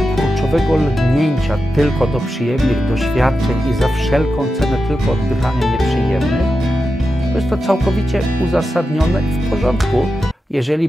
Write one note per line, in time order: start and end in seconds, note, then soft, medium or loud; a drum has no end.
0.00 0.54 G1 medium
0.00 0.17 E3 soft
0.00 0.17 G3 soft
0.00 0.18 B3 soft
0.00 0.17 E4 soft
0.00 0.17 F#4 medium
0.17 0.37 G2 medium
0.17 0.38 D3 medium
0.17 0.38 E3 medium
0.17 0.38 G3 medium
0.17 0.37 B3 medium
0.17 0.36 E4 medium
0.17 0.55 G4 medium
0.37 0.56 E3 soft
0.37 0.56 G3 soft
0.37 0.58 B3 soft
0.37 0.57 E4 soft
0.57 1.14 G1 medium
0.57 0.77 E3 soft
0.57 0.78 G3 soft
0.57 0.77 B3 medium
0.57 0.76 E4 medium
0.57 0.95 G4 medium
0.77 1.19 E3 soft
0.77 1.17 G3 soft
0.77 1.16 B3 soft
0.77 1.15 E4 medium
0.97 1.74 E4 medium
1.16 1.36 E3 soft
1.16 1.37 G3 soft
1.16 1.38 B3 soft
1.16 1.37 E4 soft
1.37 2.14 F#1 medium
1.37 1.77 E3 medium
1.37 1.78 G3 medium
1.37 1.79 B3 medium
1.37 1.79 E4 medium
1.79 2.18 D3 medium
1.79 2.18 E3 medium
1.79 2.19 G3 medium
1.79 2.19 B3 medium
1.79 2.19 E4 medium
2.19 2.58 E3 medium
2.19 2.58 G3 medium
2.19 2.60 B3 medium
2.19 2.60 E4 medium
2.58 3.14 A1 medium
2.58 2.98 A2 medium
2.58 2.97 E3 medium
2.58 2.98 G3 medium
2.58 2.99 C4 medium
2.58 3.00 D4 medium
2.58 3.00 E4 medium
2.98 3.18 E3 soft
2.98 3.19 G3 medium
2.98 3.19 C4 medium
2.98 3.82 E4 medium
2.98 3.17 E4 medium
3.18 3.74 A1 medium
3.18 3.39 G3 soft
3.18 3.39 C4 soft
3.18 3.38 E4 medium
3.39 3.59 A2 medium
3.39 3.59 E3 medium
3.39 3.59 G3 medium
3.39 3.60 C4 medium
3.39 3.58 E4 medium
3.59 3.79 G3 soft
3.59 3.80 C4 soft
3.59 3.79 E4 soft
3.79 4.35 A1 medium
3.79 3.99 E3 medium
3.79 3.99 G3 soft
3.79 4.00 C4 medium
3.79 3.98 E4 medium
3.79 4.62 A4 medium
3.99 4.41 G3 soft
3.99 4.40 C4 soft
3.99 4.39 E4 soft
4.40 4.59 G3 soft
4.40 4.60 C4 soft
4.40 4.59 E4 soft
4.59 4.96 A1 medium
4.59 4.99 E3 medium
4.59 5.00 G3 medium
4.59 5.00 C4 medium
4.59 5.00 E4 medium
4.59 5.42 G4 medium
4.99 5.36 G1 medium
4.99 5.19 A2 medium
4.99 5.20 E3 medium
4.99 5.20 G3 medium
4.99 5.20 C4 medium
4.99 5.18 E4 medium
5.19 5.40 G3 soft
5.19 5.40 C4 soft
5.19 5.39 E4 soft
5.39 5.76 B1 medium
5.39 5.79 E3 medium
5.39 5.80 G3 medium
5.39 5.81 C4 medium
5.39 5.61 B4 medium
5.43 5.81 E4 medium
5.61 5.79 A4 medium
5.79 6.35 C2 medium
5.79 6.20 C3 medium
5.79 6.19 E3 medium
5.79 6.20 G3 medium
5.79 6.20 B3 medium
5.79 6.21 E4 medium
5.79 6.21 G4 medium
6.20 6.40 E3 medium
6.20 6.41 G3 medium
6.20 6.41 B3 medium
6.20 7.77 E4 medium
6.20 6.39 E4 soft
6.40 6.96 C2 medium
6.40 6.60 G3 soft
6.40 6.61 B3 soft
6.40 6.60 E4 soft
6.60 6.80 C3 medium
6.60 6.80 E3 medium
6.60 6.81 G3 medium
6.60 6.81 B3 medium
6.60 6.79 E4 medium
6.80 7.00 G3 soft
6.80 7.01 B3 soft
6.80 7.00 E4 soft
7.00 7.56 C2 medium
7.00 7.20 E3 soft
7.00 7.21 G3 soft
7.00 7.21 B3 medium
7.00 7.19 E4 medium
7.20 7.62 G3 soft
7.20 7.61 B3 soft
7.20 7.60 E4 medium
7.61 7.80 G3 soft
7.61 7.81 B3 soft
7.61 7.80 E4 medium
7.80 8.57 B1 medium
7.80 8.19 E3 medium
7.80 8.20 G3 medium
7.80 8.21 B3 medium
7.80 8.21 E4 medium
8.20 8.58 E3 medium
8.20 8.60 G3 medium
8.20 8.60 B3 medium
8.20 8.61 E4 medium
8.59 9.00 E3 medium
8.59 9.00 G3 medium
8.59 9.01 B3 medium
8.59 9.01 E4 medium
9.00 9.57 G1 medium
9.00 9.40 G2 medium
9.00 9.41 D3 medium
9.00 9.39 E3 medium
9.00 9.40 G3 medium
9.00 9.41 B3 medium
9.00 9.42 E4 medium
9.00 kick loud
9.40 9.60 E3 medium
9.40 9.60 G3 medium
9.40 9.60 B3 medium
9.40 9.59 E4 medium
9.60 10.17 G1 medium
9.60 9.79 E3 soft
9.60 9.79 G3 soft
9.60 9.80 B3 soft
9.60 9.80 E4 soft
9.79 10.00 G2 medium
9.79 10.00 D3 medium
9.79 10.00 E3 medium
9.79 10.01 G3 medium
9.79 10.01 B3 medium
9.79 9.99 E4 medium
9.79 10.19 G4 medium
9.79 kick medium
9.79 clap medium
10.01 10.19 E3 soft
10.01 10.20 G3 soft
10.01 10.21 B3 soft
10.01 10.21 E4 medium
10.20 10.31 G1 medium
10.20 10.31 E3 soft
10.20 10.31 G3 soft
10.20 10.31 B3 medium
10.20 10.31 E4 medium
10.20 10.31 B4 medium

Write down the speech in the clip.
kurczowego lgnięcia tylko do przyjemnych doświadczeń i za wszelką cenę tylko odpychania nieprzyjemnych, to jest to całkowicie uzasadnione i w porządku, jeżeli